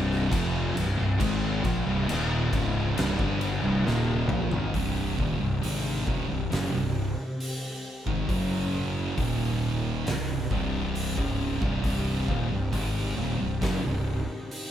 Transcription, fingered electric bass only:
Already playing: C1
0.32 F1
0.76 C1
0.99 C1
1.21 G#1
1.64 A#1
1.88 C1
2.10 D#1
2.53 C#1
2.98 C1
3.19 G1
3.64 C1
3.86 D#1
4.31 A#1
4.53 G#1
4.74 C1
5.18 D#1
5.41 C1
5.63 G#1
6.08 D#1
6.30 C1
6.52 F#1
6.75 C1
8.07 G#1
8.29 F#1
9.18 D#1
10.07 C1
10.51 C1
11.17 C#1
11.62 C1
11.84 C1
12.29 D#1
12.51 C1
12.73 G#1
13.18 D#1
13.41 C1
13.62 F#1
13.84 C1

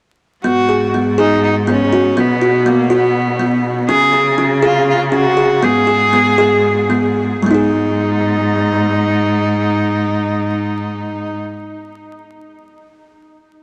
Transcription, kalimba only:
0.44 B3
0.69 G#4
0.94 B3
1.18 G#4
1.67 B3
1.93 F#4
2.17 B3
2.41 F#4
2.66 B3
2.90 F#4
3.39 B3
3.89 C#4
4.13 G#4
4.38 C#4
4.62 G#4
5.12 C#4
5.37 G#4
5.63 B3
5.87 G#4
6.13 B3
6.38 G#4
6.90 B3
7.42 G#3 B3
7.51 D#4 G#4

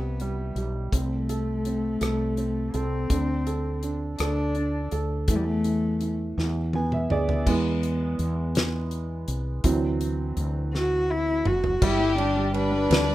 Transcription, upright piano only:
Already playing: D4 E4 G4
0.21 G3
0.58 G4
0.93 C4
1.29 A4
1.66 C4
2.01 A4
2.38 C4
2.74 A4
3.10 D4
3.47 A4
3.83 D4
4.20 A4
4.55 D4
4.92 A4
5.28 E3
5.65 E3
6.01 E3
6.38 E3
6.75 B3 G#5
6.93 E5
7.11 G#4 D5
7.47 E3 G#3 B3
9.64 E3 F#3 C4
11.82 G3
12.00 G3
12.18 G3
12.36 G3
12.54 G3
12.72 G3
12.90 D4
13.08 G3

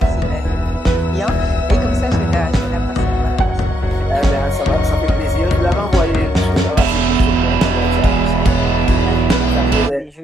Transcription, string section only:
Already playing: B4
0.02 E5 F#5 E6
3.41 A#4 D#5 C#6
6.79 G#4 E5 F#5 B5

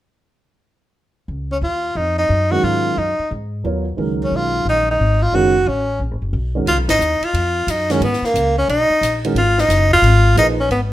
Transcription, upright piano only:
2.51 D#3 F#3 G#3 C#4 A#4
3.64 F#3 B3 F4 A#4 C#5
3.97 D#3 F#3 G#3 C#4 A#4
5.33 D#3 G#3 C#4 F#4 A#4
6.55 D#3 G#3 C#4 F#4 A#4
7.90 D#3 G#3 C#4 F#4 A#4
9.25 D#3 G#3 C#4 F#4 A#4
10.37 F3 A#3 D#4 G#4 B4

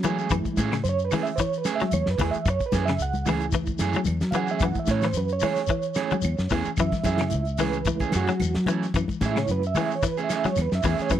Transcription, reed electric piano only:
Already playing: G#3 A3 C#4
0.30 G#3 A3 E4
0.84 C5
0.89 C#5
1.04 B4
1.23 E5
1.36 C5
1.40 C#5
1.58 B4
1.75 E5
1.94 C#5
2.10 B4
2.31 E5
2.50 C#5
2.66 B4
2.85 E5
3.02 F#5
3.26 G#3 A3 E4
4.31 F5
4.36 F#5
4.51 E5
4.62 G#3 A3 E4 F#5
4.79 E5
4.91 C#5
5.07 C5
5.17 B4
5.33 C#5
5.45 C#5
6.80 E5
7.04 G#3 A3 E4 E5
7.61 B4
7.86 G#3 A3 E4
8.16 F#4
9.23 G#3 A3 E4 E5
9.39 C#5
9.51 B4
9.67 E5
9.81 E5
9.95 C#5
10.08 B4
10.24 E5
10.36 E5
10.49 C#5
10.62 B4
10.75 E5
10.88 E5
11.02 C#5
11.13 B4

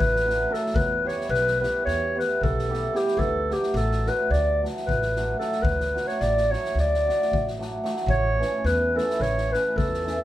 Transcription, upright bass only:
0.00 A1
0.74 E2
1.29 B1
1.87 E2
2.41 B1
3.17 D2
3.74 A1
4.30 D2
4.87 A1
5.63 D2
6.21 A1
6.75 D2
7.32 A1
8.06 A1
8.64 E2
9.20 A1
9.76 E2

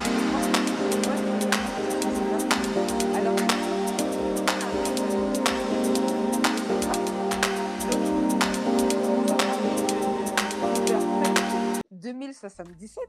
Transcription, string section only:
0.05 D#4 C5 A#5
0.79 G#3 D5 G5
2.76 G4 F5
3.99 D#4 C5
4.72 G#3 D5 G5
6.69 G4 F5 A#5
7.92 D#4 C5
8.66 G#3 D5 G5
9.64 A#5
10.63 G4 F5

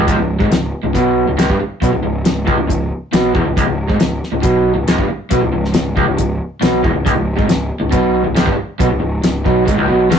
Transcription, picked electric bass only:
0.08 C#1
0.17 C#1
0.41 G#1
0.50 C#1
0.84 C#1
0.95 B1
1.27 C#1
1.38 C#1
1.50 G1
1.59 muted picked electric bass stroke
1.83 B1
1.92 C#1
2.02 C#1
2.26 C#1
2.48 C#1
2.58 C#1
2.70 C#1
3.14 B1
3.35 E1
3.46 C#1
3.57 C#1
3.68 C#1
3.89 G#1
3.99 C#1
4.32 C#1
4.44 B1
4.76 C#1
4.87 C#1
4.98 G1
5.10 muted picked electric bass stroke
5.32 B1
5.42 C#1
5.54 C#1
5.76 C#1
5.97 C#1
6.07 C#1
6.19 C#1
6.63 B1
6.85 E1
6.96 C#1
7.07 C#1
7.18 C#1
7.39 G#1
7.50 C#1
7.83 C#1
7.93 B1
8.27 C#1
8.37 C#1
8.47 G1
8.58 muted picked electric bass stroke
8.80 B1
8.91 C#1
9.02 C#1
9.46 B1
9.68 G#1
9.78 C#1
9.88 B1
10.11 E1

